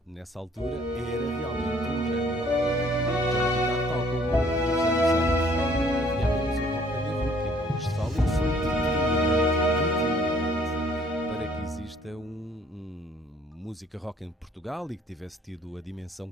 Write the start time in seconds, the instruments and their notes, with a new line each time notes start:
0.58 double bass section D#2, cello section A#3, french horn section F#4 D#5, viola section F#4 D#5, violin section A#4 F#5, clarinet A#4, taiko
1.54 cello section A3, clarinet A4, violin section A4, taiko
1.85 cello section A#3, clarinet A#4, violin section A#4, celesta D#7
2.47 double bass section B1, cello section D4, french horn section F#4 D5, viola section B4 D5, clarinet D5, violin section D5
3.09 cello section F#4, clarinet F#5, violin section F#5
3.40 celesta F#6
4.32 double bass section E2, cello section E4, french horn section G#4 E5, clarinet E5, violin section E5 G#5, viola section E5, taiko
5.27 taiko
5.57 cello section C#4, violin section C#5, clarinet C#5
5.75 taiko
6.22 double bass section G#1, cello section C#4, french horn section G#4 D#5, viola section G#4 D#5, violin section C#5, clarinet C#5, taiko, reverse cymbal
6.57 celesta A#6
6.87 cello section C4, violin section C5, clarinet C5
7.21 taiko
7.70 taiko mid
7.86 taiko low-mid
8.02 taiko low
8.17 double bass section D#2, french horn section F#3 A#4, cello section D#4, viola section A#4 D#5, clarinet D#5, violin section D#5 F#5, taiko, impact